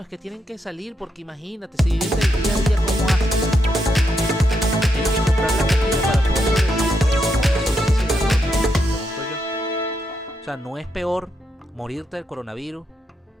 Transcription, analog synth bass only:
0, 0, Header, 1, 2, 480
1, 0, Start_track
1, 0, Tempo, 434783
1, 1978, Time_signature, 4, 2, 24, 8
1, 13714, End_track
2, 0, Start_track
2, 0, Title_t, "Analog synth bass"
2, 0, Program_c, 0, 38
2, 2099, Note_on_c, 0, 33, 86
2, 2175, Note_off_c, 0, 33, 0
2, 2219, Note_on_c, 0, 33, 99
2, 2295, Note_off_c, 0, 33, 0
2, 2339, Note_on_c, 0, 31, 90
2, 2415, Note_off_c, 0, 31, 0
2, 2579, Note_on_c, 0, 28, 89
2, 2655, Note_off_c, 0, 28, 0
2, 2699, Note_on_c, 0, 28, 102
2, 2775, Note_off_c, 0, 28, 0
2, 2819, Note_on_c, 0, 28, 89
2, 2895, Note_off_c, 0, 28, 0
2, 3059, Note_on_c, 0, 33, 87
2, 3135, Note_off_c, 0, 33, 0
2, 3179, Note_on_c, 0, 33, 104
2, 3255, Note_off_c, 0, 33, 0
2, 3299, Note_on_c, 0, 33, 93
2, 3375, Note_off_c, 0, 33, 0
2, 3539, Note_on_c, 0, 33, 91
2, 3615, Note_off_c, 0, 33, 0
2, 3659, Note_on_c, 0, 33, 100
2, 3735, Note_off_c, 0, 33, 0
2, 3779, Note_on_c, 0, 33, 93
2, 3855, Note_off_c, 0, 33, 0
2, 4019, Note_on_c, 0, 33, 89
2, 4095, Note_off_c, 0, 33, 0
2, 4139, Note_on_c, 0, 33, 104
2, 4215, Note_off_c, 0, 33, 0
2, 4259, Note_on_c, 0, 33, 89
2, 4335, Note_off_c, 0, 33, 0
2, 4498, Note_on_c, 0, 33, 91
2, 4574, Note_off_c, 0, 33, 0
2, 4619, Note_on_c, 0, 33, 101
2, 4695, Note_off_c, 0, 33, 0
2, 4738, Note_on_c, 0, 33, 92
2, 4814, Note_off_c, 0, 33, 0
2, 4979, Note_on_c, 0, 33, 89
2, 5055, Note_off_c, 0, 33, 0
2, 5099, Note_on_c, 0, 33, 97
2, 5175, Note_off_c, 0, 33, 0
2, 5219, Note_on_c, 0, 33, 90
2, 5295, Note_off_c, 0, 33, 0
2, 5459, Note_on_c, 0, 33, 92
2, 5535, Note_off_c, 0, 33, 0
2, 5579, Note_on_c, 0, 31, 105
2, 5655, Note_off_c, 0, 31, 0
2, 5699, Note_on_c, 0, 33, 94
2, 5775, Note_off_c, 0, 33, 0
2, 5939, Note_on_c, 0, 33, 90
2, 6014, Note_off_c, 0, 33, 0
2, 6059, Note_on_c, 0, 33, 102
2, 6134, Note_off_c, 0, 33, 0
2, 6178, Note_on_c, 0, 31, 93
2, 6254, Note_off_c, 0, 31, 0
2, 6418, Note_on_c, 0, 28, 86
2, 6494, Note_off_c, 0, 28, 0
2, 6538, Note_on_c, 0, 28, 104
2, 6614, Note_off_c, 0, 28, 0
2, 6659, Note_on_c, 0, 28, 97
2, 6735, Note_off_c, 0, 28, 0
2, 6899, Note_on_c, 0, 33, 89
2, 6975, Note_off_c, 0, 33, 0
2, 7018, Note_on_c, 0, 33, 98
2, 7094, Note_off_c, 0, 33, 0
2, 7138, Note_on_c, 0, 33, 92
2, 7214, Note_off_c, 0, 33, 0
2, 7378, Note_on_c, 0, 33, 91
2, 7454, Note_off_c, 0, 33, 0
2, 7498, Note_on_c, 0, 33, 98
2, 7575, Note_off_c, 0, 33, 0
2, 7618, Note_on_c, 0, 33, 95
2, 7694, Note_off_c, 0, 33, 0
2, 7859, Note_on_c, 0, 33, 90
2, 7935, Note_off_c, 0, 33, 0
2, 7978, Note_on_c, 0, 33, 102
2, 8054, Note_off_c, 0, 33, 0
2, 8098, Note_on_c, 0, 33, 91
2, 8174, Note_off_c, 0, 33, 0
2, 8338, Note_on_c, 0, 33, 86
2, 8414, Note_off_c, 0, 33, 0
2, 8459, Note_on_c, 0, 33, 102
2, 8534, Note_off_c, 0, 33, 0
2, 8578, Note_on_c, 0, 33, 94
2, 8654, Note_off_c, 0, 33, 0
2, 8818, Note_on_c, 0, 33, 89
2, 8894, Note_off_c, 0, 33, 0
2, 8939, Note_on_c, 0, 34, 104
2, 9014, Note_off_c, 0, 34, 0
2, 9058, Note_on_c, 0, 31, 91
2, 9134, Note_off_c, 0, 31, 0
2, 9298, Note_on_c, 0, 31, 91
2, 9374, Note_off_c, 0, 31, 0
2, 9419, Note_on_c, 0, 31, 103
2, 9495, Note_off_c, 0, 31, 0
2, 9539, Note_on_c, 0, 31, 92
2, 9615, Note_off_c, 0, 31, 0
2, 9659, Note_on_c, 0, 33, 101
2, 9882, Note_off_c, 0, 33, 0
2, 13714, End_track
0, 0, End_of_file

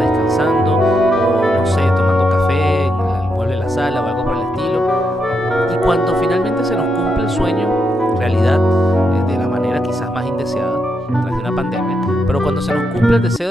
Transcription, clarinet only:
0, 0, Header, 1, 2, 480
1, 0, Start_track
1, 0, Key_signature, 2, "minor"
1, 0, Tempo, 626959
1, 1321, Time_signature, 6, 3, 24, 8
1, 10231, End_track
2, 0, Start_track
2, 0, Title_t, "Clarinet"
2, 0, Program_c, 0, 71
2, 0, Note_on_c, 0, 63, 74
2, 350, Note_off_c, 0, 63, 0
2, 353, Note_on_c, 0, 64, 69
2, 462, Note_off_c, 0, 64, 0
2, 605, Note_on_c, 0, 66, 72
2, 837, Note_off_c, 0, 66, 0
2, 849, Note_on_c, 0, 67, 70
2, 955, Note_off_c, 0, 67, 0
2, 1084, Note_on_c, 0, 69, 64
2, 1192, Note_off_c, 0, 69, 0
2, 1322, Note_on_c, 0, 70, 65
2, 2032, Note_off_c, 0, 70, 0
2, 2781, Note_on_c, 0, 62, 57
2, 3255, Note_on_c, 0, 64, 56
2, 3266, Note_off_c, 0, 62, 0
2, 3494, Note_off_c, 0, 64, 0
2, 3500, Note_on_c, 0, 66, 67
2, 3729, Note_off_c, 0, 66, 0
2, 3733, Note_on_c, 0, 67, 61
2, 3841, Note_off_c, 0, 67, 0
2, 3979, Note_on_c, 0, 69, 68
2, 4207, Note_off_c, 0, 69, 0
2, 4212, Note_on_c, 0, 70, 69
2, 4319, Note_off_c, 0, 70, 0
2, 4446, Note_on_c, 0, 66, 73
2, 4922, Note_on_c, 0, 61, 75
2, 4933, Note_off_c, 0, 66, 0
2, 5633, Note_on_c, 0, 63, 69
2, 5644, Note_off_c, 0, 61, 0
2, 6113, Note_off_c, 0, 63, 0
2, 6117, Note_on_c, 0, 64, 59
2, 6225, Note_off_c, 0, 64, 0
2, 6356, Note_on_c, 0, 66, 66
2, 6827, Note_off_c, 0, 66, 0
2, 6848, Note_on_c, 0, 61, 53
2, 7079, Note_off_c, 0, 61, 0
2, 7089, Note_on_c, 0, 59, 57
2, 8267, Note_off_c, 0, 59, 0
2, 8525, Note_on_c, 0, 62, 58
2, 8579, Note_off_c, 0, 62, 0
2, 8660, Note_on_c, 0, 64, 53
2, 8711, Note_off_c, 0, 64, 0
2, 8769, Note_on_c, 0, 66, 60
2, 8885, Note_off_c, 0, 66, 0
2, 8902, Note_on_c, 0, 62, 51
2, 8953, Note_off_c, 0, 62, 0
2, 9010, Note_on_c, 0, 64, 57
2, 9240, Note_off_c, 0, 64, 0
2, 9245, Note_on_c, 0, 66, 60
2, 9352, Note_off_c, 0, 66, 0
2, 9487, Note_on_c, 0, 67, 63
2, 9594, Note_off_c, 0, 67, 0
2, 9720, Note_on_c, 0, 69, 60
2, 9828, Note_off_c, 0, 69, 0
2, 9971, Note_on_c, 0, 70, 67
2, 10076, Note_off_c, 0, 70, 0
2, 10196, Note_on_c, 0, 66, 73
2, 10231, Note_off_c, 0, 66, 0
2, 10231, End_track
0, 0, End_of_file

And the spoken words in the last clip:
descansando o no sé, tomando café en el mueble de la sala o algo por el estilo. Y cuando finalmente se nos cumple el sueño, realidad, eh, de la manera quizás más indeseada, a través de una pandemia, pero cuando se nos cumple el deseo